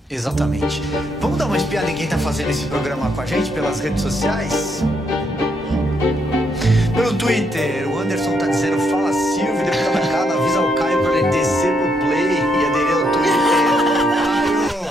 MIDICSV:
0, 0, Header, 1, 11, 480
1, 0, Start_track
1, 0, Key_signature, -2, "minor"
1, 0, Tempo, 599401
1, 247, Time_signature, 6, 3, 24, 8
1, 4564, Tempo, 617284
1, 8404, Tempo, 598802
1, 11642, End_track
2, 0, Start_track
2, 0, Title_t, "Flute"
2, 0, Program_c, 0, 73
2, 6017, Note_on_c, 0, 74, 50
2, 6071, Note_off_c, 0, 74, 0
2, 6245, Note_on_c, 0, 79, 46
2, 6301, Note_off_c, 0, 79, 0
2, 6483, Note_on_c, 0, 77, 48
2, 6717, Note_off_c, 0, 77, 0
2, 6722, Note_on_c, 0, 79, 51
2, 6777, Note_off_c, 0, 79, 0
2, 6962, Note_on_c, 0, 81, 52
2, 7017, Note_off_c, 0, 81, 0
2, 7196, Note_on_c, 0, 82, 57
2, 7431, Note_off_c, 0, 82, 0
2, 7435, Note_on_c, 0, 79, 55
2, 8148, Note_off_c, 0, 79, 0
2, 8157, Note_on_c, 0, 84, 64
2, 8863, Note_off_c, 0, 84, 0
2, 8876, Note_on_c, 0, 78, 53
2, 8931, Note_off_c, 0, 78, 0
2, 9119, Note_on_c, 0, 82, 54
2, 9353, Note_on_c, 0, 81, 44
2, 9365, Note_off_c, 0, 82, 0
2, 9590, Note_off_c, 0, 81, 0
2, 9595, Note_on_c, 0, 82, 59
2, 9649, Note_off_c, 0, 82, 0
2, 9833, Note_on_c, 0, 84, 60
2, 10094, Note_on_c, 0, 86, 63
2, 10106, Note_off_c, 0, 84, 0
2, 10324, Note_off_c, 0, 86, 0
2, 10330, Note_on_c, 0, 82, 67
2, 11025, Note_off_c, 0, 82, 0
2, 11040, Note_on_c, 0, 82, 69
2, 11533, Note_off_c, 0, 82, 0
2, 11642, End_track
3, 0, Start_track
3, 0, Title_t, "Violin section"
3, 0, Program_c, 1, 48
3, 493, Note_on_c, 1, 70, 35
3, 558, Note_off_c, 1, 70, 0
3, 740, Note_on_c, 1, 70, 31
3, 804, Note_off_c, 1, 70, 0
3, 1224, Note_on_c, 1, 70, 34
3, 1288, Note_off_c, 1, 70, 0
3, 1459, Note_on_c, 1, 70, 30
3, 1524, Note_off_c, 1, 70, 0
3, 1946, Note_on_c, 1, 72, 32
3, 2010, Note_off_c, 1, 72, 0
3, 2182, Note_on_c, 1, 72, 39
3, 2246, Note_off_c, 1, 72, 0
3, 2658, Note_on_c, 1, 72, 38
3, 2722, Note_off_c, 1, 72, 0
3, 2901, Note_on_c, 1, 72, 32
3, 2965, Note_off_c, 1, 72, 0
3, 3376, Note_on_c, 1, 70, 41
3, 3440, Note_off_c, 1, 70, 0
3, 3609, Note_on_c, 1, 70, 43
3, 3673, Note_off_c, 1, 70, 0
3, 4088, Note_on_c, 1, 70, 42
3, 4152, Note_off_c, 1, 70, 0
3, 4319, Note_on_c, 1, 70, 39
3, 4383, Note_off_c, 1, 70, 0
3, 4810, Note_on_c, 1, 69, 45
3, 4873, Note_off_c, 1, 69, 0
3, 5050, Note_on_c, 1, 69, 43
3, 5113, Note_off_c, 1, 69, 0
3, 5525, Note_on_c, 1, 69, 40
3, 5588, Note_off_c, 1, 69, 0
3, 5776, Note_on_c, 1, 69, 38
3, 5838, Note_off_c, 1, 69, 0
3, 11642, End_track
4, 0, Start_track
4, 0, Title_t, "Oboe"
4, 0, Program_c, 2, 68
4, 6021, Note_on_c, 2, 70, 38
4, 7414, Note_off_c, 2, 70, 0
4, 7455, Note_on_c, 2, 72, 37
4, 8859, Note_off_c, 2, 72, 0
4, 8884, Note_on_c, 2, 69, 43
4, 10288, Note_off_c, 2, 69, 0
4, 10323, Note_on_c, 2, 67, 46
4, 11640, Note_off_c, 2, 67, 0
4, 11642, End_track
5, 0, Start_track
5, 0, Title_t, "Violin section"
5, 0, Program_c, 3, 48
5, 495, Note_on_c, 3, 67, 31
5, 559, Note_off_c, 3, 67, 0
5, 741, Note_on_c, 3, 67, 31
5, 806, Note_off_c, 3, 67, 0
5, 1222, Note_on_c, 3, 67, 31
5, 1286, Note_off_c, 3, 67, 0
5, 1463, Note_on_c, 3, 67, 29
5, 1527, Note_off_c, 3, 67, 0
5, 1940, Note_on_c, 3, 66, 33
5, 2004, Note_off_c, 3, 66, 0
5, 2193, Note_on_c, 3, 66, 35
5, 2257, Note_off_c, 3, 66, 0
5, 2662, Note_on_c, 3, 66, 37
5, 2726, Note_off_c, 3, 66, 0
5, 2902, Note_on_c, 3, 66, 36
5, 2966, Note_off_c, 3, 66, 0
5, 3373, Note_on_c, 3, 67, 36
5, 3437, Note_off_c, 3, 67, 0
5, 3607, Note_on_c, 3, 67, 40
5, 3671, Note_off_c, 3, 67, 0
5, 4079, Note_on_c, 3, 67, 44
5, 4143, Note_off_c, 3, 67, 0
5, 4320, Note_on_c, 3, 67, 43
5, 4385, Note_off_c, 3, 67, 0
5, 4796, Note_on_c, 3, 66, 42
5, 4858, Note_off_c, 3, 66, 0
5, 5047, Note_on_c, 3, 66, 43
5, 5109, Note_off_c, 3, 66, 0
5, 5527, Note_on_c, 3, 66, 37
5, 5590, Note_off_c, 3, 66, 0
5, 5772, Note_on_c, 3, 66, 35
5, 5834, Note_off_c, 3, 66, 0
5, 11642, End_track
6, 0, Start_track
6, 0, Title_t, "Clarinet"
6, 0, Program_c, 4, 71
6, 6021, Note_on_c, 4, 62, 46
6, 7413, Note_off_c, 4, 62, 0
6, 7446, Note_on_c, 4, 63, 45
6, 8854, Note_off_c, 4, 63, 0
6, 8885, Note_on_c, 4, 62, 45
6, 11642, Note_off_c, 4, 62, 0
6, 11642, End_track
7, 0, Start_track
7, 0, Title_t, "Viola section"
7, 0, Program_c, 5, 48
7, 491, Note_on_c, 5, 62, 30
7, 555, Note_off_c, 5, 62, 0
7, 734, Note_on_c, 5, 62, 31
7, 798, Note_off_c, 5, 62, 0
7, 1216, Note_on_c, 5, 62, 33
7, 1280, Note_off_c, 5, 62, 0
7, 1454, Note_on_c, 5, 62, 32
7, 1518, Note_off_c, 5, 62, 0
7, 1942, Note_on_c, 5, 62, 34
7, 2006, Note_off_c, 5, 62, 0
7, 2184, Note_on_c, 5, 62, 34
7, 2248, Note_off_c, 5, 62, 0
7, 2667, Note_on_c, 5, 62, 37
7, 2731, Note_off_c, 5, 62, 0
7, 2900, Note_on_c, 5, 62, 36
7, 2964, Note_off_c, 5, 62, 0
7, 3375, Note_on_c, 5, 62, 39
7, 3439, Note_off_c, 5, 62, 0
7, 3604, Note_on_c, 5, 62, 45
7, 3668, Note_off_c, 5, 62, 0
7, 4084, Note_on_c, 5, 62, 41
7, 4148, Note_off_c, 5, 62, 0
7, 4320, Note_on_c, 5, 62, 43
7, 4384, Note_off_c, 5, 62, 0
7, 4806, Note_on_c, 5, 60, 43
7, 4868, Note_off_c, 5, 60, 0
7, 5050, Note_on_c, 5, 60, 48
7, 5112, Note_off_c, 5, 60, 0
7, 5529, Note_on_c, 5, 60, 39
7, 5591, Note_off_c, 5, 60, 0
7, 5782, Note_on_c, 5, 60, 36
7, 5845, Note_off_c, 5, 60, 0
7, 11642, End_track
8, 0, Start_track
8, 0, Title_t, "Bassoon"
8, 0, Program_c, 6, 70
8, 6011, Note_on_c, 6, 43, 48
8, 7409, Note_off_c, 6, 43, 0
8, 7436, Note_on_c, 6, 48, 47
8, 10279, Note_off_c, 6, 48, 0
8, 10307, Note_on_c, 6, 46, 51
8, 11642, Note_off_c, 6, 46, 0
8, 11642, End_track
9, 0, Start_track
9, 0, Title_t, "Cello section"
9, 0, Program_c, 7, 48
9, 254, Note_on_c, 7, 50, 39
9, 837, Note_off_c, 7, 50, 0
9, 978, Note_on_c, 7, 50, 42
9, 1558, Note_off_c, 7, 50, 0
9, 1697, Note_on_c, 7, 50, 40
9, 2281, Note_off_c, 7, 50, 0
9, 2418, Note_on_c, 7, 45, 44
9, 2993, Note_off_c, 7, 45, 0
9, 3132, Note_on_c, 7, 43, 53
9, 3704, Note_off_c, 7, 43, 0
9, 3843, Note_on_c, 7, 38, 53
9, 4423, Note_off_c, 7, 38, 0
9, 4559, Note_on_c, 7, 38, 58
9, 5143, Note_off_c, 7, 38, 0
9, 5289, Note_on_c, 7, 45, 54
9, 5883, Note_off_c, 7, 45, 0
9, 11642, End_track
10, 0, Start_track
10, 0, Title_t, "Double bass section"
10, 0, Program_c, 8, 48
10, 257, Note_on_c, 8, 38, 45
10, 838, Note_off_c, 8, 38, 0
10, 977, Note_on_c, 8, 38, 40
10, 1558, Note_off_c, 8, 38, 0
10, 1704, Note_on_c, 8, 38, 45
10, 2285, Note_off_c, 8, 38, 0
10, 2425, Note_on_c, 8, 33, 45
10, 2996, Note_off_c, 8, 33, 0
10, 3132, Note_on_c, 8, 31, 54
10, 3704, Note_off_c, 8, 31, 0
10, 3838, Note_on_c, 8, 38, 55
10, 4421, Note_off_c, 8, 38, 0
10, 4567, Note_on_c, 8, 38, 61
10, 5148, Note_off_c, 8, 38, 0
10, 5284, Note_on_c, 8, 33, 53
10, 5880, Note_off_c, 8, 33, 0
10, 11642, End_track
11, 0, Start_track
11, 0, Title_t, "Drums"
11, 247, Note_on_c, 9, 81, 25
11, 327, Note_off_c, 9, 81, 0
11, 6022, Note_on_c, 9, 81, 29
11, 6100, Note_off_c, 9, 81, 0
11, 11642, End_track
0, 0, End_of_file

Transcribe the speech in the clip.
Exatamente. Vamos dar uma espiada em quem está fazendo esse programa com a gente pelas redes sociais? Pelo Twitter, o Anderson tá dizendo: Fala Silvio, deputada Carla, avisa o Caio para ele descer pro play e aderir ao Twitter. Caio,